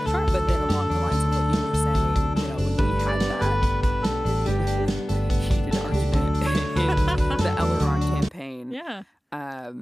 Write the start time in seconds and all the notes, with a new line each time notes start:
Already playing: D3 A3 D4
0.06 D2 A4, closed hi-hat
0.27 F#3, kick, closed hi-hat
0.47 D4, kick, closed hi-hat
0.69 F#2 G4, snare, closed hi-hat
0.80 A4
0.90 E2 D4, open hi-hat
1.11 D2 D3, closed hi-hat
1.32 D4, closed hi-hat
1.53 A3, snare, closed hi-hat
1.73 D2 A4, closed hi-hat
1.94 F#3, kick, closed hi-hat
2.16 D4, kick, closed hi-hat
2.36 A4, snare, closed hi-hat
2.58 F#1 D4, open hi-hat
2.78 G1 G3 A3 D4 G4 B4, kick, closed hi-hat
2.99 D4, closed hi-hat
3.07 B4 D5
3.12 D4 G4
3.20 B3, snare, closed hi-hat
3.40 G1 A3 D4 G4 A4 B4, closed hi-hat
3.62 B3, kick, closed hi-hat
3.82 D4 B4, kick, closed hi-hat
4.02 B1 A3 D4 A4, snare, closed hi-hat
4.06 G4 B4
4.25 A1 A3 D4 G4 B4, open hi-hat
4.46 G1 G3 A3 D4 G4 B4, closed hi-hat
4.67 D4, closed hi-hat
4.77 D4 G4 B4
4.88 B3, snare, closed hi-hat
5.09 G1 A3 D4 G4 A4 B4, closed hi-hat
5.30 B3, kick, closed hi-hat
5.50 D4, kick, closed hi-hat
5.71 A3 D4 G4 A4 B4, snare, closed hi-hat
5.92 C#2 A3 D4 G4 B4, open hi-hat
6.13 D2 D3 F#3 A3 D4 F#4 A4, kick, closed hi-hat
6.34 D4, closed hi-hat
6.46 A3 D4 F#4 C#5
6.55 A3, snare, closed hi-hat
6.76 D2 F#3 A3 D4 F#4 A4 B4, closed hi-hat
6.97 F#3, kick, closed hi-hat
7.18 D4 B4, kick, closed hi-hat
7.38 F#2 F#3 A3 D4 F#4 A4, snare, closed hi-hat
7.59 E2 F#3 A3 D4 F#4, open hi-hat
7.79 D2 D3 F#3 A3 D4 F#4, closed hi-hat
8.01 D4, closed hi-hat
8.11 A3 D4 F#4
8.22 A3, snare, closed hi-hat